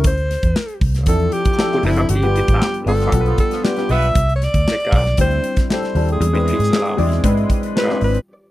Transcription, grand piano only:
\new Staff \with { instrumentName = "Grand piano" } { \time 4/4 \key c \major \tempo 4 = 117 r2 <f c' d' e' a'>8. r16 <f c' d' e' a'>16 r16 <f c' d' e' a'>8 | r16 <g b d' f' b'>4 r16 <g b d' f' b'>16 r16 <g b d' f' a' b'>8. r16 <g b d' f' b'>16 <g b d' f' b'>8. | r2 <g c' d' e' c''>8. r16 <g c' d' e' a'>16 r16 <g c' d' e' a'>8 | r16 <gis c' d' e' b'>4 r16 <gis c' d' e' d''>16 r16 <gis c' d' e' b'>8. r16 <gis c' d' e' c''>16 <gis c' d' e' c''>8. | }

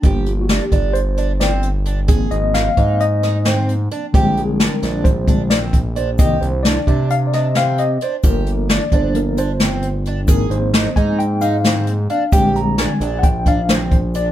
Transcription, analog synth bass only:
\new Staff \with { instrumentName = "Analog synth bass" } { \clef bass \time 9/8 \key g \phrygian \tempo 4. = 88 g,,4. g,,2. | aes,,8 aes,,4 aes,2. | bes,,4. bes,,2. | c,8 c,4 c2. |
g,,4. g,,2. | aes,,8 aes,,4 aes,2. | bes,,4. bes,,2. | }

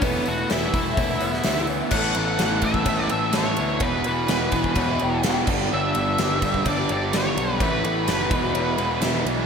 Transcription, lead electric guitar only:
\new Staff \with { instrumentName = "Lead electric guitar" } { \time 4/4 \key e \mixolydian \tempo 4 = 127 b8 fis'8 e'2~ e'8 r8 | fis''4. e''4 e''8 cis''4 | b'2. r4 | e''2 d''8 d''8 cis''4 |
b'2. r4 | }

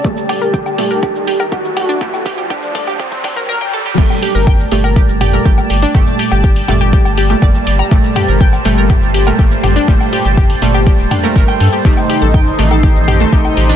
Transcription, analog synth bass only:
\new Staff \with { instrumentName = "Analog synth bass" } { \clef bass \time 4/4 \key g \minor \tempo 4 = 122 r1 | r1 | g,,16 r8 g,,8 r16 g,,8 r16 g,,8 r16 g,,16 r16 g,,16 r16 | g,,16 r8 g,,8 r16 g,,8 r16 g,,8 r16 g,,16 r16 g,,16 r16 |
g,,16 r8 g,,8 r16 g,,8 r16 g,,8 r16 g,,16 r16 g,,16 r16 | g,,16 r8 g,,8 r16 g,,8 r16 d,,16 r8 g,,16 r16 g,16 r16 | a,,16 r8 a,,8 r16 a,,8 r16 a,,8 r16 a,,16 r16 a,,16 r16 | }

